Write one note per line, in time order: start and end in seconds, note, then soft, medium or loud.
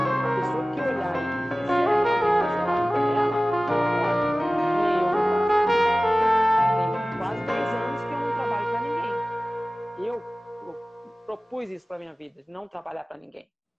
0.00 0.71 C2 medium
0.05 0.34 C3 medium
0.05 0.34 C4 medium
0.05 0.35 C5 medium
0.05 0.23 C5 medium
0.24 0.57 A#4 medium
0.41 0.71 D#3 medium
0.41 0.71 D#4 medium
0.41 0.71 F#4 medium
0.77 1.28 F2 medium
0.77 0.93 C3 medium
0.77 0.93 C4 medium
0.77 0.93 C5 medium
0.96 1.10 D#3 medium
0.96 1.10 D#4 medium
0.96 1.11 F4 medium
1.14 1.44 C3 medium
1.14 1.44 C4 medium
1.14 1.44 C5 medium
1.32 2.17 A#1 medium
1.51 1.65 C#3 medium
1.51 1.66 C#4 medium
1.51 1.66 C#5 medium
1.69 1.83 C#3 medium
1.69 1.83 C#4 medium
1.69 1.88 F4 medium
1.69 1.84 C#5 medium
1.87 2.16 F3 medium
1.87 2.16 F4 medium
1.87 2.04 G#4 loud
1.87 2.17 G#4 medium
2.05 2.24 A#4 loud
2.22 2.73 F2 medium
2.22 2.38 F3 medium
2.22 2.38 F4 medium
2.22 2.44 G#4 loud
2.22 2.38 G#4 medium
2.41 2.56 C#3 medium
2.41 2.56 C#4 medium
2.41 2.66 D#4 medium
2.41 2.56 C#5 medium
2.60 2.89 F3 medium
2.60 2.89 F4 medium
2.60 2.90 G#4 medium
2.67 2.92 F4 medium
2.76 3.62 A#1 medium
2.91 3.14 G#4 medium
2.95 3.25 C#3 medium
2.95 3.25 C#4 medium
2.95 3.25 C#5 medium
3.16 3.31 G#4 medium
3.31 3.61 F3 medium
3.31 3.61 F4 medium
3.31 3.62 G#4 medium
3.31 3.49 G#4 medium
3.52 3.68 F4 medium
3.67 4.18 A#1 medium
3.67 3.83 D3 medium
3.67 3.83 D4 medium
3.67 4.31 A#4 medium
3.67 3.83 D5 medium
3.85 4.00 F3 medium
3.85 4.01 F4 medium
3.85 4.01 G#4 medium
4.03 4.34 D3 medium
4.03 4.34 D4 medium
4.03 4.34 D5 medium
4.21 5.07 D#2 medium
4.35 4.43 D#4 medium
4.40 4.55 D#3 medium
4.40 4.55 D#4 medium
4.40 5.15 F4 medium
4.40 4.55 D#5 medium
4.58 4.88 D#3 medium
4.58 4.88 D#4 medium
4.58 4.88 D#5 medium
4.94 5.09 F#3 medium
4.94 5.10 F#4 medium
4.94 5.10 A#4 medium
5.12 5.63 F#2 medium
5.12 5.42 F#3 medium
5.12 5.42 F#4 medium
5.12 5.49 G#4 loud
5.12 5.42 A#4 medium
5.49 5.79 F#3 medium
5.49 5.79 F#4 medium
5.49 5.66 G#4 medium
5.49 5.79 A#4 medium
5.66 6.52 F2 medium
5.66 6.05 A#4 loud
5.85 6.15 F3 medium
5.85 6.15 F4 medium
5.85 6.15 F5 medium
6.03 7.12 A4 loud
6.21 6.51 A3 medium
6.21 6.51 A4 medium
6.21 6.51 C5 medium
6.57 6.92 C2 medium
6.57 6.87 F3 medium
6.57 6.87 F4 medium
6.57 6.88 F5 medium
6.93 7.11 C2 medium
6.93 7.23 A3 medium
6.93 7.24 A4 medium
6.93 7.24 C5 medium
7.12 7.44 A#1 medium
7.31 7.45 F3 medium
7.31 7.46 F4 medium
7.31 7.46 F5 medium
7.48 11.56 A#1 medium
7.48 11.56 A#3 medium
7.48 11.56 F4 medium
7.48 11.57 G#4 medium
7.48 11.57 A#4 medium
7.48 11.16 A#4 medium
7.48 11.57 C5 medium
7.48 11.57 C#5 medium